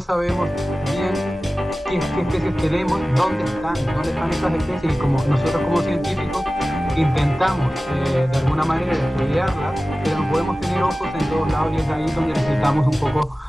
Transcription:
0.29 G1 G2 D3 G3 B3 D4 G4 D5, kick, closed hi-hat
0.57 G1, closed hi-hat
0.72 G3 B3 D4 G4
0.85 G2 D3 G3 B3 D4 G4 D5, closed hi-hat
1.01 G2
1.15 G3 B3 D4 G4, closed hi-hat
1.29 muted clean electric guitar stroke
1.43 G1 D5, closed hi-hat
1.57 G3 B3 D4 G4
1.72 muted clean electric guitar stroke, closed hi-hat
1.86 G3 B3 D4 G4
2.00 D2 G2 D3 G3 B3 D4 G4, closed hi-hat
2.16 F2
2.29 G#1 G#2 D#3 G#3 C4 D#4 G#4, kick, closed hi-hat
2.44 G#3 C4 D#4 G#4
2.57 G#2 D#3 G#3 C4 D#4 G#4 C5, kick, closed hi-hat
2.85 D#2 B4, closed hi-hat
3.01 G#3 C4 D#4 G#4
3.15 G#2 D#3 G#3 C4 D#4 G#4 C5, closed hi-hat
3.31 G#2
3.44 G#3 C4 D#4 G#4, closed hi-hat
3.59 muted clean electric guitar stroke
3.74 G#1 C5, closed hi-hat
3.88 G#3 C4 D#4 G#4
4.02 D#2, muted clean electric guitar stroke, closed hi-hat
4.17 G#3 C4 D#4 G#4
4.30 G#2 D#3 G#3 C4 D#4 G#4, closed hi-hat
4.59 G#3 C4 D#4 G#4, kick, closed hi-hat
4.73 G#3 C4 D#4 G#4
4.87 G1 G2 D3 G3 B3 D4 G4 B4, kick, closed hi-hat
5.16 G1 D5, closed hi-hat
5.26 C5
5.31 G3 B3 D4 G4 D5
5.45 G2 D3 G3 B3 D4 G4, closed hi-hat
5.61 G2
5.74 G3 B3 D4 G4, closed hi-hat
5.89 muted clean electric guitar stroke
6.03 G1 G5, closed hi-hat
6.17 G3 B3 D4 G4
6.31 G5, muted clean electric guitar stroke, closed hi-hat
6.46 G3 B3 D4 G4
6.59 D2 G2 D3 G3 B3 D4 G4, closed hi-hat
6.75 F2
6.89 F1 F3 G3 C4 G#4, kick, closed hi-hat
7.03 G3 C4 G#4
7.15 F3 G3 F5, kick, closed hi-hat
7.19 C4 G#4
7.47 C2 C5, closed hi-hat
7.62 G3 C4 G#4
7.76 F3 G3 C4 G#4, closed hi-hat
7.91 F2
8.04 F3 G3 C4 G#4, closed hi-hat
8.19 muted clean electric guitar stroke
8.34 F1, closed hi-hat
8.47 G3 C4 G#4, kick
8.62 C2, muted clean electric guitar stroke, closed hi-hat
8.76 G3 C4 G#4
8.90 F3 G3 C4 G#4 C5, snare
9.18 F3 G3 C4 G#4, mid tom
9.33 G3 C4 G#4, floor tom
9.47 G1 G2 D3 G3 B3 D4 G4 G5, kick, closed hi-hat
9.76 G1 F5, closed hi-hat
9.92 G3 B3 D4 G4
10.05 G2 D3 G3 B3 D4 G4 G5, snare, closed hi-hat
10.20 G2
10.33 G3 B3 D4 G4, closed hi-hat
10.48 muted clean electric guitar stroke
10.62 G1 G5, closed hi-hat
10.76 G3 B3 D4 G4
10.90 muted clean electric guitar stroke, closed hi-hat
11.03 G3 B3 D4 G4
11.20 D2 G2 D3 G3 B3 D4 G4 G#5, snare, closed hi-hat
11.35 G1
11.49 G#1 G#2 D#3 G#3 C4 D#4 G#4, kick, closed hi-hat
11.63 G#3 C4 D#4 G#4
11.77 G#2 D#3 G#3 C4 D#4 G#4 F5, kick, closed hi-hat
12.07 D#2, closed hi-hat
12.20 G#3 C4 D#4 G#4
12.35 G#2 D#3 G#3 C4 D#4 G#4 D#5, snare, closed hi-hat
12.51 G#2
12.64 G#3 C4 D#4 G#4, closed hi-hat
12.78 muted clean electric guitar stroke
12.92 G#1, closed hi-hat
13.06 G#3 C4 D#4 G#4

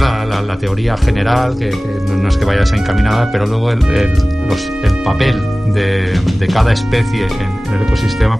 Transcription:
Already playing: D#3 C#4 D#4 F#4 G#4 E5
0.19 closed hi-hat
0.32 cross-stick, closed hi-hat
0.67 closed hi-hat
1.02 F#1 C#4 E4 G#4 A4, kick, closed hi-hat
1.12 A#4
1.36 closed hi-hat
1.71 C#5, cross-stick, closed hi-hat
2.07 C#4 E4 G#4 B4, muted fingered electric bass stroke, closed hi-hat
2.17 C#5
2.30 E1, kick
2.41 E5, closed hi-hat
2.63 kick
2.77 C#4 E4 G#4 A#4 F#5, closed hi-hat
2.98 kick, closed hi-hat
3.11 cross-stick, closed hi-hat
3.46 closed hi-hat
3.81 D#2 C#4 D#4 F#4 D#5, kick, closed hi-hat
3.85 A#4
4.15 D#5, kick, closed hi-hat
4.38 C#4 D#4 F#4 A#4
4.50 cross-stick, closed hi-hat
4.86 C#4 D#4 F#4, muted fingered electric bass stroke, kick, closed hi-hat
4.90 A#4
5.09 D#2
5.21 G#1 A#3 D#4 F#4 A#4
5.27 B3
5.91 muted fingered electric bass stroke
6.13 G#1, snare
6.26 G#2, snare
6.48 snare
6.60 G#1 B3 C#4 F#4 A#4, kick, closed hi-hat
6.64 A#4
6.94 closed hi-hat
7.16 closed hi-hat
7.29 G#4, cross-stick, closed hi-hat
7.65 A#3 C#4 F#4 A#4, muted fingered electric bass stroke, closed hi-hat
7.69 B3 C#5
7.88 F#1, kick
7.99 closed hi-hat
8.20 kick

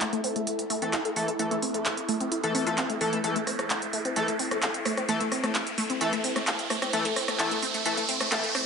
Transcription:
Already playing: E4 A4 E5, riser
0.01 A3, clap, closed hi-hat
0.13 A3, closed hi-hat
0.24 C4, open hi-hat
0.36 A3, closed hi-hat
0.47 closed hi-hat
0.59 closed hi-hat
0.70 A3, open hi-hat
0.82 E3 A3 C4 A4, closed hi-hat
0.93 E4, clap, closed hi-hat
1.05 A4, closed hi-hat
1.16 E3 A3 A4, open hi-hat
1.28 A3, closed hi-hat
1.39 E3 A3 A4, closed hi-hat
1.51 A3, closed hi-hat
1.62 C4, open hi-hat
1.74 A3, closed hi-hat
1.86 clap, closed hi-hat
1.97 closed hi-hat
2.09 A3, open hi-hat
2.21 C4, closed hi-hat
2.32 E4, closed hi-hat
2.44 E3 A3 A4, closed hi-hat
2.55 E3 A3 C4 A4, open hi-hat
2.67 E3 A3 F4 A4, closed hi-hat
2.78 C4, clap, closed hi-hat
2.90 A3, closed hi-hat
3.01 E3 A3 A4, open hi-hat
3.13 A3, closed hi-hat
3.24 E3 A3 A4, closed hi-hat
3.36 A3, closed hi-hat
3.47 C4, cross-stick, open hi-hat
3.59 A3, cross-stick, closed hi-hat
3.70 clap, closed hi-hat
3.82 closed hi-hat
3.93 A3, open hi-hat
4.05 C4, closed hi-hat
4.16 E3 A3 A4, closed hi-hat
4.28 A3, closed hi-hat
4.39 C4, open hi-hat
4.51 A3, cross-stick, closed hi-hat
4.62 clap, closed hi-hat
4.74 closed hi-hat
4.85 A3, cross-stick, open hi-hat
4.97 C4, cross-stick, closed hi-hat
5.09 E3 A3 A4, closed hi-hat
5.20 A3, closed hi-hat
5.32 C4, cross-stick, open hi-hat
5.44 A3, cross-stick, closed hi-hat
5.55 clap, closed hi-hat
5.67 closed hi-hat
5.78 A3, open hi-hat
5.90 C4, closed hi-hat
6.01 E3 A3 A4, closed hi-hat
6.13 A3, closed hi-hat
6.24 C4, open hi-hat
6.36 A3, cross-stick, closed hi-hat
6.47 clap, closed hi-hat
6.59 closed hi-hat
6.70 A3, cross-stick, open hi-hat
6.82 C4, cross-stick, closed hi-hat
6.93 E3 A3 A4, closed hi-hat
7.05 A3, closed hi-hat
7.16 C4, cross-stick, open hi-hat
7.28 A3, cross-stick, closed hi-hat
7.39 E3 A3 A4, clap, closed hi-hat
7.51 A3, closed hi-hat
7.62 C4, open hi-hat
7.74 A3, closed hi-hat
7.86 E3 A3 A4, closed hi-hat
7.97 A3, closed hi-hat
8.09 C4, open hi-hat
8.20 A3, cross-stick, closed hi-hat
8.32 E3 A3 A4, clap, closed hi-hat
8.43 A3, closed hi-hat
8.55 C4, cross-stick, open hi-hat

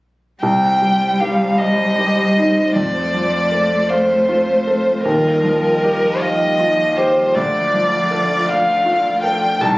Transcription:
0.42 C2 G3 G4 C5 G5
0.82 G3
1.20 G4 F5
1.58 D#5
1.98 G4
2.37 D#4
2.75 F2 A3 F4 D5
3.14 F3
3.52 A4
3.89 C5 F5
4.29 F4
4.67 A4
5.04 D#2 F3 G3 A#4 D#5
5.43 F3
5.83 G4
6.21 D#5 F5
6.60 F4
6.97 G4 C5
7.34 D2 A3 F4 D5
7.73 F3
8.11 A4
8.49 F5
8.86 F4
9.22 A4 G5
9.61 C2 D#3 G3 D#4 C5 A5

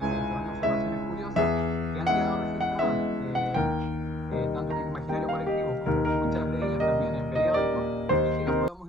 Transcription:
Already playing: C#2 G#3 C#4 E4 E5 G#5 A#5
0.63 G#3 C#4 E4 E5
1.36 E2 G#4 E5
2.07 G#3 B3 E4 F#5
2.61 F#5
2.79 G#3 B3 E4 E5
3.35 F#5
3.54 D#2 A#4 G5
4.31 G3 A#3 D#4
4.70 A#5
5.09 G3 A#3 D#4 G5
5.29 F5
5.47 G4 D#5
5.86 D#2 D#4 G4 A#4
6.05 D#4 G4 A#4
6.24 A#2
6.62 G3 D5
6.80 G4 A#4 D#5
7.00 A#2
7.35 D#3 D#5
7.54 G4 A#4 D5
7.74 A#2
8.09 D#2 D#4 G4 C5
8.46 C3 D#4 G4 A#4

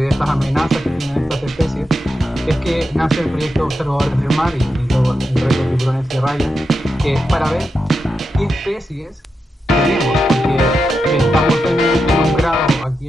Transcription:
0.11 C2, kick, closed hi-hat
0.26 closed hi-hat
0.41 closed hi-hat
0.56 D#2, snare
0.71 snare, closed hi-hat
0.85 F2
1.00 closed hi-hat
1.16 D#2
1.31 closed hi-hat
1.47 snare
1.60 C2, kick, closed hi-hat
1.91 snare, closed hi-hat
2.05 C2, snare
2.20 A#1, kick, closed hi-hat
2.35 B1, snare, closed hi-hat
2.51 C2, kick, closed hi-hat
2.66 snare, closed hi-hat
2.81 closed hi-hat
2.95 D#2
3.11 snare, closed hi-hat
3.25 F2
3.40 snare, closed hi-hat
3.56 D#2, kick
3.70 closed hi-hat
4.00 C2, kick, snare, closed hi-hat
4.30 snare, closed hi-hat
4.45 muted slap bass stroke, kick, snare
4.60 C2, kick, closed hi-hat
4.75 kick
4.90 C2, kick, closed hi-hat
5.05 closed hi-hat
5.20 closed hi-hat
5.36 D#2, snare
5.50 F2, snare, closed hi-hat
5.79 closed hi-hat
6.10 closed hi-hat
6.26 snare
6.40 D#2, kick, closed hi-hat
6.55 snare
6.70 snare, closed hi-hat
6.85 C2, snare
7.00 D#1, kick, closed hi-hat
7.15 E1, snare
7.30 F1, kick, closed hi-hat
7.45 snare, closed hi-hat
7.60 closed hi-hat
7.75 G1
7.90 snare, closed hi-hat
8.05 A1
8.19 snare, closed hi-hat
8.35 G1, kick
8.50 kick, crash
9.69 C2 D#3 F3 A#3 D4 F4 A#4 D#5, kick, crash
9.85 closed hi-hat
10.00 G4, muted overdriven electric guitar stroke, closed hi-hat
10.15 F4 A#4 D#5, muted slap bass stroke, kick, snare
10.30 muted overdriven electric guitar stroke, muted slap bass stroke, snare, closed hi-hat
10.44 A#1, muted overdriven electric guitar stroke
10.58 D#3 F3 A#3 D4 F4 A#4 C5 D#5, kick, open hi-hat
10.74 F4 A#4 F5, kick
10.89 A#3 D4 A#4, muted overdriven electric guitar stroke, closed hi-hat
11.03 D#3 F3 A#3 F4 C5, muted overdriven electric guitar stroke, muted slap bass stroke, snare
11.19 G1 A#4, closed hi-hat
11.34 F4 A#4 D#5, kick, snare
11.49 A#4, snare, closed hi-hat
11.64 C3, muted overdriven electric guitar stroke, snare
11.78 D3 F3 A#3 D4 F4 A#4 F5, open hi-hat
11.85 D#3
11.93 B1, muted overdriven electric guitar stroke, snare, closed hi-hat
12.08 C2 F4 G4 A#4 D#5, kick, closed hi-hat
12.24 snare, closed hi-hat
12.38 muted overdriven electric guitar stroke, kick, closed hi-hat
12.53 F4 A#4 D#5, muted slap bass stroke
12.68 muted overdriven electric guitar stroke, muted slap bass stroke, snare, closed hi-hat

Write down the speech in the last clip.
y de estas amenazas que tienen estas especies, es que nace el proyecto Observadores del Mar y, y luego el reto Tiburones y Rayas, que para ver qué especies tenemos, porque estamos en, un grado aquí